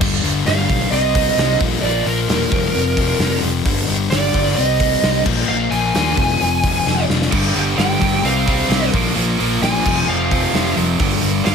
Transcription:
0.00 G1 G2 D3 G3, kick, crash
0.23 G1 G2 D3 G3, open hi-hat
0.46 G1 G2 D3 G3 F5, snare, open hi-hat
0.68 B1 G2 D3 G3, kick, open hi-hat
0.91 C2 C3 G3 C4 D#5, open hi-hat
1.14 C3 G3 C4, kick, open hi-hat
1.37 C2 C3 G3 C4, snare, open hi-hat
1.60 A#1 A#2 F3 A#3, kick, open hi-hat
1.82 A#1 A#2 F3 A#3 D5, open hi-hat
2.06 A#1 A#2 F3 A#3 A#4, open hi-hat
2.27 E1 A#2 F3 A#3, snare, open hi-hat
2.51 F1 F2 C3 F3, kick, open hi-hat
2.74 F1 F2 C3 F3, open hi-hat
2.97 F2 C3 F3, kick, open hi-hat
3.19 F1 F2 C3 F3, snare, open hi-hat
3.42 F1 F2 C3 F3, open hi-hat
3.65 G1 G2 D3 G3, kick, open hi-hat
3.88 G1 G2 D3 G3, open hi-hat
4.10 G1 G2 D3 G3 D5, snare, open hi-hat
4.34 G1 G2 D3 G3, kick, open hi-hat
4.56 C2 C3 G3 C4 D#5, open hi-hat
4.80 C3 G3 C4, kick, open hi-hat
5.03 C2 C3 G3 C4, snare, open hi-hat
5.26 A#1 A#2 F3 A#3, kick, crash
5.48 A#1 A#2 F3 A#3 F5
5.71 A#1 A#2 F3 A#3 G#5, open hi-hat
5.95 D#2 A#2 F3 A#3, snare, open hi-hat
6.17 F1 F2 C3 F3, kick, open hi-hat
6.40 F1 F2 C3 F3, open hi-hat
6.64 F2 C3 F3, kick, open hi-hat
6.86 F1 F2 C3 F3, snare
7.09 F1 F2 C3 F3, snare
7.22 snare
7.32 G1 G2 D3 G3, kick, open hi-hat, crash
7.55 G1 G2 D3 G3, open hi-hat
7.78 G1 G2 D3 G3 G5, snare, open hi-hat
8.01 G1 G2 D3 G3, kick, open hi-hat
8.23 C2 C3 G3 C4 F5, open hi-hat
8.47 C3 G3 C4, kick, open hi-hat
8.69 C2 C3 G3 C4, snare, open hi-hat
8.93 A#1 A#2 F3 A#3, kick, open hi-hat
9.16 A#1 A#2 F3 A#3, open hi-hat
9.39 A#1 A#2 F3 A#3, open hi-hat
9.62 A#1 A#2 F3 A#3 G#5, snare, open hi-hat
9.85 F1 F2 C3 F3, kick, crash
10.07 F1 F2 C3 F3 F5
10.31 F2 C3 F3, kick, open hi-hat
10.54 F1 F2 C3 F3, snare, open hi-hat
10.76 F1 F2 C3 F3, open hi-hat
10.99 G1 G2 D3 G3, kick, open hi-hat
11.22 G1 G2 D3 G3, open hi-hat
11.45 G1 G2 D3 G3 F5, snare, open hi-hat

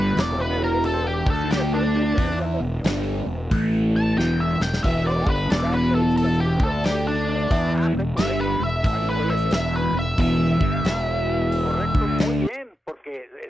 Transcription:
Already playing: G1 G2 D3 G3 B4
0.16 E1 E2 B2 E3 D5, snare, open hi-hat
0.40 B4
0.64 A#4
0.84 A4, open hi-hat
1.07 G4
1.26 D2 D3 A3 D4, kick
1.30 A4
1.51 G4, snare, open hi-hat
1.73 D4
2.17 E2 E3 B3 E4, kick, open hi-hat
2.60 E1 E2 B2
2.84 G1 G2 D3 G3, snare, open hi-hat
3.26 E1 E2 B2
3.51 A1 A2 E3 A3, kick, open hi-hat
3.96 A5
4.18 E1 E2 B2 E3 G5, snare
4.40 E5
4.60 E1 E2 B2 G5, snare
4.74 snare
4.83 E1 E2 B2 E3 E5, kick, open hi-hat
5.07 D5
5.26 G1 G2 D3 G3 B4, kick
5.50 E1 E2 B2 E3 D5, snare, open hi-hat
5.74 B4
5.95 A4
6.17 A4, open hi-hat
6.40 G4
6.60 D2 D3 A3 D4 A4, kick
6.84 G4, snare, open hi-hat
7.07 D4
7.50 E2 E3 B3 E4, kick, open hi-hat
7.93 E1 E2 B2
8.17 G1 G2 D3 G3 E5, snare, open hi-hat
8.41 B4
8.60 E1 E2 B2 E5
8.84 A1 A2 E3 A3 E5, kick, open hi-hat
9.09 B4
9.30 E5
9.51 E1 E2 B2 E3 E5, snare, open hi-hat
9.76 B4
9.93 E1 E2 B2
9.99 E5
10.18 E1 E2 B2 E3 E5, kick, open hi-hat
10.61 G1 G2 D3 G3, kick
10.84 E1 E2 B2 E3, snare, open hi-hat
11.52 open hi-hat
11.95 D2 D3 A3 D4, kick
12.19 snare, open hi-hat

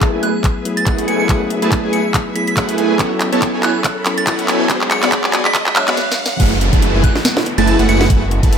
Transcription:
Already playing: F#1 F#3 A3 B3 E4 G#4 B4 E5 A5, riser
0.01 kick, clap, closed hi-hat
0.13 F#1 A3 E4 G#4 B4 G#5
0.23 F#6, closed hi-hat
0.44 kick, clap, closed hi-hat
0.64 F#3 A3 B3 E4 G#4, closed hi-hat
0.77 A6, closed hi-hat
0.86 F#1 A3 E4 G#4 B4 F#5, kick, clap, closed hi-hat
0.98 closed hi-hat
1.08 F#1 A3 E4 G#4 B4 G#5 C#7, closed hi-hat
1.20 C#7
1.27 F#1 F#3 A3 B3 E4 G#4 B4 F#5, kick, clap, closed hi-hat
1.50 closed hi-hat
1.62 F#1 A3 E4 G#4 B4 A5, closed hi-hat
1.72 kick, clap, closed hi-hat
1.83 F#1 A3 E4 G#4 B4 G#5
1.93 C#7, closed hi-hat
2.14 kick, clap, closed hi-hat
2.34 F#3 A3 B3 E4 G#4 B6, closed hi-hat
2.47 B6, closed hi-hat
2.57 F#2 A3 E4 G#4 B4 F#5, kick, clap, closed hi-hat
2.69 closed hi-hat
2.78 F#1 A3 E4 G#4 B4 G#5, closed hi-hat
2.97 B1 F#3 B3 C#4 E4 A4 C#5 B5, kick, clap, closed hi-hat
3.01 A4
3.21 clap, closed hi-hat
3.32 B1 B3 E4 A4 C#5 A5, closed hi-hat
3.42 kick, clap, closed hi-hat
3.54 B1 B3 E4 A4 C#5 G#5
3.63 F#6, clap, closed hi-hat
3.84 kick, clap, closed hi-hat
4.05 F#3 B3 C#4 E4 A4, clap, closed hi-hat
4.18 A6, closed hi-hat
4.27 B1 B3 E4 A4 C#5 F#5 A6, kick, clap, closed hi-hat
4.39 closed hi-hat
4.48 B1 B3 E4 A4 C#5 G#5, clap, closed hi-hat
4.67 G#1 F#3 G#3 B3 D4 F#4 G#4 D5 F#5, kick, clap, closed hi-hat
4.71 G#4
4.81 clap
4.91 C#7, clap, closed hi-hat
5.03 G#1 B3 F#4 G#4 D5 B5, clap, closed hi-hat
5.12 kick, clap, closed hi-hat
5.24 G#1 B3 F#4 G#4 D5 G#5, clap
5.33 clap, closed hi-hat
5.45 B6, clap
5.55 kick, clap, closed hi-hat
5.66 clap
5.75 F#3 G#3 B3 D4 C#5 F#6, clap, closed hi-hat
5.88 G#1 B3 F#4 G#4 D5 B5, clap, closed hi-hat
5.97 snare
6.11 snare
6.26 snare
6.40 F#1 E3 G#3 A3 B3 E4 F#4 G#4 B4 F#5, kick, closed hi-hat, crash, downlifter
6.61 closed hi-hat
6.73 F#1 A3 E4 G#4 B4 A5, kick, closed hi-hat
6.82 closed hi-hat
6.94 F#1 A3 E4 G#4 B4 G#5
7.04 F#6, kick, closed hi-hat
7.15 snare
7.25 snare, closed hi-hat
7.37 snare
7.46 closed hi-hat
7.58 F#1 A3 E4 G#4 B4 A5 A6, closed hi-hat
7.68 A6, closed hi-hat
7.79 F#1 A3 E4 G#4 B4 F#5, closed hi-hat
7.89 F#1 A3 E4 G#4 B4 F#5 C#7, closed hi-hat
8.01 C#7, snare
8.10 F#1 A3 E4 G#4 B4 F#5, kick, closed hi-hat
8.31 closed hi-hat
8.43 F#1 A3 E4 G#4 B4 A5, kick, closed hi-hat
8.53 closed hi-hat

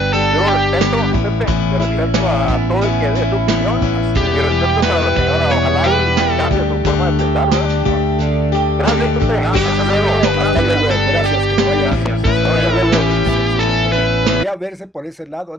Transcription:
Already playing: G1 G2 G3 B3 D4 G4 B4
0.13 G3 B3 D4 G4 A4, closed hi-hat
0.47 G3 B3 D4 G4, closed hi-hat
0.80 G2 D3 G3 B3 D4 G4, snare, closed hi-hat
1.13 A1 A2 B3 C#4 E4, kick, closed hi-hat
1.47 A1 A2 E3 B3 C#4 E4, kick, closed hi-hat
1.80 B3 C#4 E4, closed hi-hat
2.14 A2 E3 B3 C#4 E4, snare, closed hi-hat
2.48 A1 B3 C#4 E4, kick, closed hi-hat
2.81 E3 B3 C#4 E4, closed hi-hat
3.15 B3 C#4 E4, closed hi-hat
3.48 A2 E3 B3 C#4 E4, snare, closed hi-hat
3.81 A1 E3 B3 C#4 E4, kick, closed hi-hat
4.15 E1 E2 B2 E3 G3 B3 E4 G4, kick, closed hi-hat
4.49 G3 B3 E4 G4, closed hi-hat
4.53 E3
4.82 E2 B2 E3 G3 B3 E4 B4, snare, closed hi-hat
5.00 snare
5.16 E1 E3 G3 B3 E4 B4, kick, closed hi-hat
5.50 E3 G3 B3 E4 C#5, closed hi-hat
5.83 E3 G3 B3 E4 G4 B4, closed hi-hat
6.17 E2 B2 E3 G3 B3 E4, snare, closed hi-hat
6.32 A4
6.50 D2 D3 A3 D4 G4, kick, closed hi-hat
6.84 D2 D3 A3 D4 G4, kick, closed hi-hat
7.18 A3 D4 G4, closed hi-hat
7.51 D3 A3 D4 G4, snare, closed hi-hat
7.69 snare
7.85 D2 A3 D4 G4, kick, closed hi-hat
8.19 D3 A3 D4 G4, closed hi-hat
8.52 A3 D4 G4, closed hi-hat
8.85 D3 A3 D4 G4, snare, closed hi-hat
9.20 A1 D3 A3 D4 G4, kick, closed hi-hat
9.53 G1 G2 D3 G3 B3 D4 G4, kick, crash
9.87 G3 B3 D4 G4, closed hi-hat
10.23 G2 D3 G3 B3 D4 G4 B4, snare, closed hi-hat
10.40 snare
10.56 G1 G3 B3 D4 G4 B4, kick, closed hi-hat
10.89 G3 B3 D4 G4 A4, closed hi-hat
11.23 G3 B3 D4 G4, closed hi-hat
11.58 G2 D3 G3 B3 D4 G4, snare, closed hi-hat
11.91 A1 A2 B3 C#4 E4, kick, closed hi-hat
12.24 A1 A2 E3 B3 C#4 E4 B4, kick, closed hi-hat
12.59 B3 C#4 E4, closed hi-hat
12.77 A4
12.92 A2 E3 B3 C#4 E4 G4, snare, closed hi-hat
13.10 snare
13.25 A1 E4, kick, closed hi-hat
13.30 B3 C#4
13.59 E3 B3 C#4 E4 A4, closed hi-hat
13.92 E4 B4, closed hi-hat
13.96 B3 C#4
14.26 A2 E3 B3 C#4 E4, snare, closed hi-hat

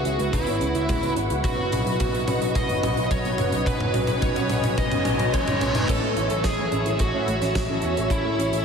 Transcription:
Already playing: F#4 B4 E5 F#5 C#6, riser
0.05 C#2 C#4 E4 G#4 B4, closed hi-hat
0.19 C#2 G#3, closed hi-hat
0.33 C#2 G#3 E4, kick, closed hi-hat, mid tom
0.47 G#1 B3 C#4 E4 G#4 C#5, closed hi-hat
0.61 C#2 C#4, closed hi-hat
0.75 C#2 E4, closed hi-hat
0.89 C#2 G#3, kick, closed hi-hat, mid tom
1.03 C#2 B3 C#4 E4 G#4 B4, closed hi-hat
1.17 G#1 C#4, closed hi-hat
1.30 C#2 E4, closed hi-hat
1.44 B1 F#3 C#4 D#4 F#4 B4 D#5, kick, closed hi-hat, mid tom
1.58 F#1 B3
1.72 B1 C#4, closed hi-hat, mid tom
1.86 B1 F#3 C#4 D#4 F#4 B4, closed hi-hat
2.00 B1 F#3, kick, closed hi-hat, mid tom
2.14 B1 B3, closed hi-hat
2.28 B1 C#4 D#4 F#4 B4, closed hi-hat, mid tom
2.42 B1 D#4, closed hi-hat
2.55 B1 F#3 D#5, kick, closed hi-hat, mid tom
2.69 F#1 B3 C#4 D#4 F#4 C#5, closed hi-hat
2.83 B1 C#4, closed hi-hat, mid tom
2.97 B1 D#4, closed hi-hat
3.11 B1 F#3 C#5, kick, closed hi-hat, mid tom
3.25 B1 B3 C#4 D#4 F#4 B4, closed hi-hat
3.38 F#1 C#4, closed hi-hat, mid tom
3.52 B1 F#3, closed hi-hat
3.66 B1 F#3 C#4 D#4 F#4 B4 G#5, kick, closed hi-hat, mid tom
3.81 F#1 B3, mid tom
3.94 B1 C#4, closed hi-hat, mid tom
4.07 B1 C#4 D#4 F#4 B4, closed hi-hat, mid tom
4.22 B1 F#3 C#5, kick, closed hi-hat, mid tom
4.36 B1 B3, closed hi-hat, mid tom
4.50 B1 C#4 D#4 F#4 B4, closed hi-hat, mid tom
4.64 B1 D#4, closed hi-hat, mid tom
4.78 B1 F#3 D#5, kick, closed hi-hat, mid tom, reverse cymbal
4.92 F#1 B3 C#4 D#4 F#4 C#5, closed hi-hat, mid tom
5.05 B1 C#4 D#4 F#4 A4, closed hi-hat, mid tom
5.19 B1 F#3, closed hi-hat, mid tom
5.33 A1 F#3 C#5, kick, closed hi-hat, mid tom
5.47 F#1 B3 C#4 D#4 F#4 C#5, closed hi-hat, mid tom
5.61 B1 C#4 D#4 F#4 B4, closed hi-hat, mid tom
5.75 F#1 D#4, closed hi-hat, mid tom
5.89 A1 A3 C#4 E4 A4 C#5 E5 E6, kick, closed hi-hat, crash
6.03 A2 C#4
6.17 A1 E4, closed hi-hat
6.30 A1 C#4 E4 A4, closed hi-hat
6.44 A1 G#4 C#5, kick, snare, closed hi-hat
6.58 A1 A3
6.72 A1 C#4 E4 A4 C#5, closed hi-hat
6.86 A1 E4, closed hi-hat
6.99 A1 F#4 A4, kick, closed hi-hat
7.14 A2 C#4 E4 A4 C#5 E5
7.28 A1 A3, closed hi-hat
7.42 A1 C#4, snare, closed hi-hat
7.55 A3, kick, snare, closed hi-hat
7.69 A1 C#4 E4 A4 C#5
7.82 E2 E4, closed hi-hat
7.97 A1 A4, closed hi-hat
8.10 A1 C#4 E4 A4 C#5, kick, closed hi-hat
8.25 A2 A3
8.39 A1 C#4, closed hi-hat
8.53 A1 C#4 E4 A4 C#5, closed hi-hat

